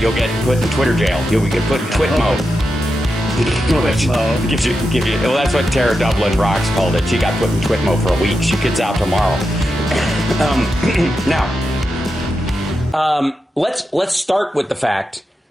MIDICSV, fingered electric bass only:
0, 0, Header, 1, 2, 480
1, 0, Start_track
1, 0, Tempo, 439239
1, 202, Time_signature, 4, 2, 24, 8
1, 14123, End_track
2, 0, Start_track
2, 0, Title_t, "Fingered electric bass"
2, 0, Program_c, 0, 33
2, 0, Note_on_c, 0, 36, 86
2, 191, Note_off_c, 0, 36, 0
2, 207, Note_on_c, 0, 33, 94
2, 428, Note_off_c, 0, 33, 0
2, 438, Note_on_c, 0, 33, 78
2, 663, Note_off_c, 0, 33, 0
2, 671, Note_on_c, 0, 38, 78
2, 898, Note_off_c, 0, 38, 0
2, 925, Note_on_c, 0, 33, 74
2, 1146, Note_off_c, 0, 33, 0
2, 1173, Note_on_c, 0, 36, 89
2, 1390, Note_off_c, 0, 36, 0
2, 1396, Note_on_c, 0, 33, 77
2, 1621, Note_off_c, 0, 33, 0
2, 1639, Note_on_c, 0, 33, 99
2, 1862, Note_off_c, 0, 33, 0
2, 2128, Note_on_c, 0, 41, 97
2, 2347, Note_off_c, 0, 41, 0
2, 2366, Note_on_c, 0, 36, 97
2, 2586, Note_off_c, 0, 36, 0
2, 2597, Note_on_c, 0, 33, 74
2, 2821, Note_off_c, 0, 33, 0
2, 2844, Note_on_c, 0, 38, 84
2, 3287, Note_off_c, 0, 38, 0
2, 3330, Note_on_c, 0, 33, 80
2, 3770, Note_off_c, 0, 33, 0
2, 3788, Note_on_c, 0, 35, 90
2, 4015, Note_off_c, 0, 35, 0
2, 4048, Note_on_c, 0, 33, 89
2, 4266, Note_off_c, 0, 33, 0
2, 4274, Note_on_c, 0, 33, 80
2, 4499, Note_off_c, 0, 33, 0
2, 4518, Note_on_c, 0, 38, 86
2, 4740, Note_off_c, 0, 38, 0
2, 4753, Note_on_c, 0, 33, 74
2, 4978, Note_off_c, 0, 33, 0
2, 5007, Note_on_c, 0, 36, 89
2, 5225, Note_off_c, 0, 36, 0
2, 5232, Note_on_c, 0, 33, 72
2, 5457, Note_off_c, 0, 33, 0
2, 5468, Note_on_c, 0, 33, 90
2, 5695, Note_off_c, 0, 33, 0
2, 5962, Note_on_c, 0, 41, 93
2, 6182, Note_off_c, 0, 41, 0
2, 6203, Note_on_c, 0, 36, 90
2, 6423, Note_off_c, 0, 36, 0
2, 6439, Note_on_c, 0, 33, 72
2, 6660, Note_off_c, 0, 33, 0
2, 6685, Note_on_c, 0, 43, 90
2, 6903, Note_off_c, 0, 43, 0
2, 6926, Note_on_c, 0, 33, 75
2, 7144, Note_off_c, 0, 33, 0
2, 7164, Note_on_c, 0, 33, 94
2, 7383, Note_off_c, 0, 33, 0
2, 7391, Note_on_c, 0, 33, 76
2, 7616, Note_off_c, 0, 33, 0
2, 7629, Note_on_c, 0, 41, 84
2, 7855, Note_off_c, 0, 41, 0
2, 7871, Note_on_c, 0, 33, 90
2, 8087, Note_off_c, 0, 33, 0
2, 8094, Note_on_c, 0, 33, 82
2, 8326, Note_off_c, 0, 33, 0
2, 8343, Note_on_c, 0, 38, 85
2, 8572, Note_off_c, 0, 38, 0
2, 8590, Note_on_c, 0, 33, 73
2, 8815, Note_off_c, 0, 33, 0
2, 8833, Note_on_c, 0, 36, 95
2, 9057, Note_off_c, 0, 36, 0
2, 9071, Note_on_c, 0, 33, 72
2, 9295, Note_off_c, 0, 33, 0
2, 9309, Note_on_c, 0, 33, 90
2, 9534, Note_off_c, 0, 33, 0
2, 9794, Note_on_c, 0, 41, 92
2, 10017, Note_off_c, 0, 41, 0
2, 10035, Note_on_c, 0, 36, 98
2, 10258, Note_off_c, 0, 36, 0
2, 10262, Note_on_c, 0, 33, 69
2, 10491, Note_off_c, 0, 33, 0
2, 10519, Note_on_c, 0, 38, 89
2, 10963, Note_off_c, 0, 38, 0
2, 10968, Note_on_c, 0, 33, 83
2, 11427, Note_off_c, 0, 33, 0
2, 11466, Note_on_c, 0, 35, 87
2, 11693, Note_off_c, 0, 35, 0
2, 11718, Note_on_c, 0, 28, 83
2, 11940, Note_off_c, 0, 28, 0
2, 11965, Note_on_c, 0, 35, 86
2, 12184, Note_off_c, 0, 35, 0
2, 12200, Note_on_c, 0, 28, 76
2, 12421, Note_off_c, 0, 28, 0
2, 12448, Note_on_c, 0, 36, 86
2, 12889, Note_off_c, 0, 36, 0
2, 12929, Note_on_c, 0, 28, 78
2, 13371, Note_off_c, 0, 28, 0
2, 13400, Note_on_c, 0, 28, 74
2, 13623, Note_off_c, 0, 28, 0
2, 13649, Note_on_c, 0, 31, 83
2, 13868, Note_off_c, 0, 31, 0
2, 13880, Note_on_c, 0, 28, 77
2, 14103, Note_off_c, 0, 28, 0
2, 14123, End_track
0, 0, End_of_file